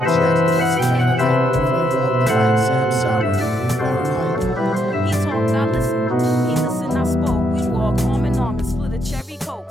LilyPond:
<<
  \new Staff \with { instrumentName = "Pipe organ" } { \time 3/4 \key e \minor \tempo 4 = 79 <b' c'' e''>8. fis''16 g''16 fis''16 <b' c'' e''>4. | <a' c'' fis''>4~ <a' c'' fis''>16 e''16 d''8 <fis' a' c''>8. a'16 | <e' g' b'>16 c''16 e''16 d''16 <e' a' c''>4 <b dis' fis'>8. dis'16 | <g b e'>2 r4 | }
  \new Staff \with { instrumentName = "Pipe organ" } { \clef bass \time 3/4 \key e \minor e4 b,8 c8 d16 e16 c16 b,16 | a,8 c16 b,16 a,16 g,16 a,16 b,16 c16 d16 e16 fis16 | g8 g,8 a,8 b,16 a,16 b,8 dis16 fis16 | <e, e>4 <b,, b,>4 <e,, e,>4 | }
>>